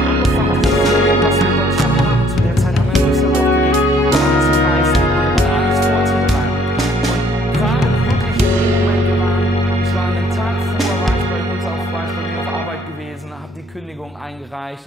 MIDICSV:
0, 0, Header, 1, 6, 480
1, 0, Start_track
1, 0, Key_signature, 6, "major"
1, 0, Tempo, 772201
1, 395, Time_signature, 6, 3, 24, 8
1, 2316, Tempo, 825309
1, 3276, Tempo, 909091
1, 3756, Tempo, 995025
1, 4236, Tempo, 1117318
1, 4716, Tempo, 1190476
1, 7290, End_track
2, 0, Start_track
2, 0, Title_t, "Horn section"
2, 0, Program_c, 0, 61
2, 2077, Note_on_c, 0, 66, 70
2, 2302, Note_off_c, 0, 66, 0
2, 2319, Note_on_c, 0, 68, 82
2, 2547, Note_on_c, 0, 70, 99
2, 2549, Note_off_c, 0, 68, 0
2, 2559, Note_on_c, 0, 63, 78
2, 2560, Note_on_c, 0, 65, 74
2, 3003, Note_off_c, 0, 70, 0
2, 3015, Note_on_c, 0, 68, 85
2, 3259, Note_off_c, 0, 63, 0
2, 3260, Note_off_c, 0, 65, 0
2, 3271, Note_off_c, 0, 68, 0
2, 3271, Note_on_c, 0, 66, 82
2, 3284, Note_on_c, 0, 61, 56
2, 3286, Note_on_c, 0, 58, 53
2, 4220, Note_off_c, 0, 61, 0
2, 4221, Note_off_c, 0, 58, 0
2, 4234, Note_off_c, 0, 66, 0
2, 7290, End_track
3, 0, Start_track
3, 0, Title_t, "Tine electric piano"
3, 0, Program_c, 1, 4
3, 0, Control_c, 1, 64, 127
3, 0, Note_on_c, 1, 49, 52
3, 0, Note_on_c, 1, 59, 53
3, 0, Note_on_c, 1, 61, 49
3, 0, Note_on_c, 1, 65, 52
3, 0, Note_on_c, 1, 68, 52
3, 0, Note_on_c, 1, 73, 57
3, 373, Note_off_c, 1, 49, 0
3, 381, Note_off_c, 1, 65, 0
3, 384, Note_on_c, 1, 58, 57
3, 389, Note_on_c, 1, 65, 52
3, 394, Note_off_c, 1, 59, 0
3, 395, Note_off_c, 1, 68, 0
3, 396, Note_off_c, 1, 61, 0
3, 397, Note_on_c, 1, 66, 52
3, 403, Control_c, 1, 64, 0
3, 403, Note_on_c, 1, 68, 54
3, 411, Note_on_c, 1, 72, 48
3, 421, Note_off_c, 1, 73, 0
3, 444, Note_off_c, 1, 72, 0
3, 450, Note_on_c, 1, 73, 67
3, 519, Control_c, 1, 64, 127
3, 1801, Note_off_c, 1, 58, 0
3, 1804, Note_off_c, 1, 65, 0
3, 1808, Note_off_c, 1, 66, 0
3, 1811, Note_off_c, 1, 68, 0
3, 1822, Note_on_c, 1, 59, 62
3, 1827, Note_on_c, 1, 61, 61
3, 1828, Note_on_c, 1, 49, 62
3, 1831, Note_off_c, 1, 73, 0
3, 1832, Note_on_c, 1, 66, 61
3, 1833, Note_on_c, 1, 68, 58
3, 1838, Note_on_c, 1, 73, 72
3, 1840, Control_c, 1, 64, 0
3, 1941, Control_c, 1, 64, 127
3, 2523, Note_off_c, 1, 49, 0
3, 2534, Note_off_c, 1, 59, 0
3, 2541, Note_on_c, 1, 59, 54
3, 2543, Note_on_c, 1, 63, 52
3, 2546, Note_off_c, 1, 61, 0
3, 2546, Note_off_c, 1, 73, 0
3, 2547, Note_on_c, 1, 49, 53
3, 2547, Note_on_c, 1, 65, 52
3, 2548, Note_off_c, 1, 66, 0
3, 2549, Note_off_c, 1, 68, 0
3, 2550, Note_on_c, 1, 70, 52
3, 2553, Note_on_c, 1, 73, 61
3, 2555, Control_c, 1, 64, 0
3, 2651, Control_c, 1, 64, 127
3, 3253, Note_off_c, 1, 49, 0
3, 3263, Note_on_c, 1, 58, 56
3, 3270, Note_on_c, 1, 77, 50
3, 3274, Note_off_c, 1, 59, 0
3, 3275, Note_off_c, 1, 63, 0
3, 3276, Note_off_c, 1, 65, 0
3, 3278, Note_off_c, 1, 70, 0
3, 3279, Note_off_c, 1, 73, 0
3, 3279, Note_on_c, 1, 66, 51
3, 3284, Control_c, 1, 64, 0
3, 3284, Note_on_c, 1, 68, 54
3, 3288, Note_on_c, 1, 73, 61
3, 3369, Control_c, 1, 64, 127
3, 4694, Note_off_c, 1, 58, 0
3, 4697, Note_off_c, 1, 77, 0
3, 4699, Note_on_c, 1, 58, 65
3, 4700, Note_off_c, 1, 66, 0
3, 4702, Note_off_c, 1, 68, 0
3, 4704, Note_off_c, 1, 73, 0
3, 4709, Note_on_c, 1, 65, 60
3, 4718, Note_on_c, 1, 66, 57
3, 4719, Note_on_c, 1, 42, 62
3, 4722, Control_c, 1, 64, 0
3, 4726, Note_on_c, 1, 68, 57
3, 4736, Note_on_c, 1, 73, 71
3, 4798, Control_c, 1, 64, 127
3, 6403, Note_off_c, 1, 58, 0
3, 6412, Note_off_c, 1, 65, 0
3, 6420, Note_off_c, 1, 66, 0
3, 6421, Note_off_c, 1, 42, 0
3, 6429, Note_off_c, 1, 68, 0
3, 6438, Note_off_c, 1, 73, 0
3, 7170, Control_c, 1, 64, 0
3, 7290, End_track
4, 0, Start_track
4, 0, Title_t, "Tonewheel organ"
4, 0, Program_c, 2, 16
4, 0, Note_on_c, 2, 53, 50
4, 0, Note_on_c, 2, 59, 50
4, 0, Note_on_c, 2, 63, 55
4, 0, Note_on_c, 2, 68, 87
4, 0, Note_on_c, 2, 77, 59
4, 135, Note_off_c, 2, 77, 0
4, 155, Note_off_c, 2, 68, 0
4, 163, Note_on_c, 2, 68, 80
4, 373, Note_off_c, 2, 53, 0
4, 375, Note_off_c, 2, 63, 0
4, 376, Note_off_c, 2, 59, 0
4, 394, Note_off_c, 2, 68, 0
4, 394, Note_on_c, 2, 56, 46
4, 396, Note_on_c, 2, 61, 60
4, 398, Note_on_c, 2, 58, 45
4, 401, Note_on_c, 2, 68, 58
4, 404, Note_on_c, 2, 77, 53
4, 405, Note_on_c, 2, 70, 87
4, 713, Note_off_c, 2, 56, 0
4, 715, Note_off_c, 2, 58, 0
4, 718, Note_off_c, 2, 77, 0
4, 1328, Note_off_c, 2, 61, 0
4, 1331, Note_off_c, 2, 68, 0
4, 1333, Note_off_c, 2, 70, 0
4, 1830, Note_on_c, 2, 68, 57
4, 1833, Note_on_c, 2, 59, 51
4, 1833, Note_on_c, 2, 61, 50
4, 1834, Note_on_c, 2, 54, 51
4, 2539, Note_off_c, 2, 59, 0
4, 2540, Note_off_c, 2, 68, 0
4, 2542, Note_off_c, 2, 54, 0
4, 2542, Note_off_c, 2, 61, 0
4, 2546, Note_on_c, 2, 59, 52
4, 2549, Note_on_c, 2, 51, 58
4, 2550, Note_on_c, 2, 65, 65
4, 2550, Note_on_c, 2, 70, 53
4, 3269, Note_off_c, 2, 59, 0
4, 3270, Note_off_c, 2, 51, 0
4, 3271, Note_off_c, 2, 65, 0
4, 3271, Note_off_c, 2, 70, 0
4, 3277, Note_on_c, 2, 54, 55
4, 3278, Note_on_c, 2, 77, 50
4, 3279, Note_on_c, 2, 68, 63
4, 3281, Note_on_c, 2, 58, 51
4, 4704, Note_off_c, 2, 54, 0
4, 4704, Note_off_c, 2, 68, 0
4, 4704, Note_off_c, 2, 77, 0
4, 4705, Note_off_c, 2, 58, 0
4, 4718, Note_on_c, 2, 54, 49
4, 4718, Note_on_c, 2, 68, 58
4, 4720, Note_on_c, 2, 58, 47
4, 4720, Note_on_c, 2, 77, 45
4, 6420, Note_off_c, 2, 54, 0
4, 6420, Note_off_c, 2, 68, 0
4, 6422, Note_off_c, 2, 58, 0
4, 6423, Note_off_c, 2, 77, 0
4, 7290, End_track
5, 0, Start_track
5, 0, Title_t, "Fingered electric bass"
5, 0, Program_c, 3, 33
5, 0, Note_on_c, 3, 37, 90
5, 128, Note_off_c, 3, 37, 0
5, 156, Note_on_c, 3, 29, 72
5, 376, Note_off_c, 3, 29, 0
5, 395, Note_on_c, 3, 30, 85
5, 1089, Note_off_c, 3, 30, 0
5, 1116, Note_on_c, 3, 34, 84
5, 1569, Note_off_c, 3, 34, 0
5, 1594, Note_on_c, 3, 35, 86
5, 1814, Note_off_c, 3, 35, 0
5, 1834, Note_on_c, 3, 37, 75
5, 2526, Note_off_c, 3, 37, 0
5, 2553, Note_on_c, 3, 37, 80
5, 3007, Note_off_c, 3, 37, 0
5, 3025, Note_on_c, 3, 29, 82
5, 3256, Note_off_c, 3, 29, 0
5, 3277, Note_on_c, 3, 30, 72
5, 3971, Note_off_c, 3, 30, 0
5, 3991, Note_on_c, 3, 34, 77
5, 4452, Note_off_c, 3, 34, 0
5, 4468, Note_on_c, 3, 29, 77
5, 4699, Note_off_c, 3, 29, 0
5, 4716, Note_on_c, 3, 30, 70
5, 6418, Note_off_c, 3, 30, 0
5, 7290, End_track
6, 0, Start_track
6, 0, Title_t, "Drums"
6, 156, Note_on_c, 9, 36, 74
6, 156, Note_on_c, 9, 42, 34
6, 218, Note_off_c, 9, 36, 0
6, 218, Note_off_c, 9, 42, 0
6, 396, Note_on_c, 9, 36, 89
6, 404, Note_on_c, 9, 38, 48
6, 459, Note_off_c, 9, 36, 0
6, 466, Note_off_c, 9, 38, 0
6, 525, Note_on_c, 9, 38, 45
6, 587, Note_off_c, 9, 38, 0
6, 759, Note_on_c, 9, 48, 49
6, 821, Note_off_c, 9, 48, 0
6, 876, Note_on_c, 9, 48, 68
6, 939, Note_off_c, 9, 48, 0
6, 1112, Note_on_c, 9, 39, 81
6, 1116, Note_on_c, 9, 47, 74
6, 1175, Note_off_c, 9, 39, 0
6, 1179, Note_off_c, 9, 47, 0
6, 1237, Note_on_c, 9, 45, 69
6, 1299, Note_off_c, 9, 45, 0
6, 1478, Note_on_c, 9, 43, 74
6, 1541, Note_off_c, 9, 43, 0
6, 1597, Note_on_c, 9, 43, 79
6, 1660, Note_off_c, 9, 43, 0
6, 1718, Note_on_c, 9, 43, 77
6, 1780, Note_off_c, 9, 43, 0
6, 1836, Note_on_c, 9, 36, 87
6, 1840, Note_on_c, 9, 42, 75
6, 1898, Note_off_c, 9, 36, 0
6, 1902, Note_off_c, 9, 42, 0
6, 2080, Note_on_c, 9, 42, 41
6, 2142, Note_off_c, 9, 42, 0
6, 2324, Note_on_c, 9, 42, 49
6, 2382, Note_off_c, 9, 42, 0
6, 2547, Note_on_c, 9, 42, 72
6, 2561, Note_on_c, 9, 38, 86
6, 2605, Note_off_c, 9, 42, 0
6, 2619, Note_off_c, 9, 38, 0
6, 2784, Note_on_c, 9, 42, 39
6, 2842, Note_off_c, 9, 42, 0
6, 3028, Note_on_c, 9, 36, 75
6, 3030, Note_on_c, 9, 42, 33
6, 3086, Note_off_c, 9, 36, 0
6, 3088, Note_off_c, 9, 42, 0
6, 3278, Note_on_c, 9, 36, 85
6, 3278, Note_on_c, 9, 42, 72
6, 3331, Note_off_c, 9, 36, 0
6, 3331, Note_off_c, 9, 42, 0
6, 3511, Note_on_c, 9, 42, 43
6, 3564, Note_off_c, 9, 42, 0
6, 3756, Note_on_c, 9, 42, 48
6, 3759, Note_on_c, 9, 36, 76
6, 3763, Note_on_c, 9, 38, 33
6, 3805, Note_off_c, 9, 42, 0
6, 3807, Note_off_c, 9, 36, 0
6, 3812, Note_off_c, 9, 38, 0
6, 3997, Note_on_c, 9, 38, 49
6, 4046, Note_off_c, 9, 38, 0
6, 4116, Note_on_c, 9, 38, 47
6, 4165, Note_off_c, 9, 38, 0
6, 4350, Note_on_c, 9, 47, 62
6, 4393, Note_off_c, 9, 47, 0
6, 4469, Note_on_c, 9, 45, 67
6, 4512, Note_off_c, 9, 45, 0
6, 4590, Note_on_c, 9, 43, 65
6, 4633, Note_off_c, 9, 43, 0
6, 4714, Note_on_c, 9, 49, 63
6, 4716, Note_on_c, 9, 36, 80
6, 4754, Note_off_c, 9, 49, 0
6, 4756, Note_off_c, 9, 36, 0
6, 5682, Note_on_c, 9, 38, 47
6, 5723, Note_off_c, 9, 38, 0
6, 5796, Note_on_c, 9, 36, 55
6, 5836, Note_off_c, 9, 36, 0
6, 7290, End_track
0, 0, End_of_file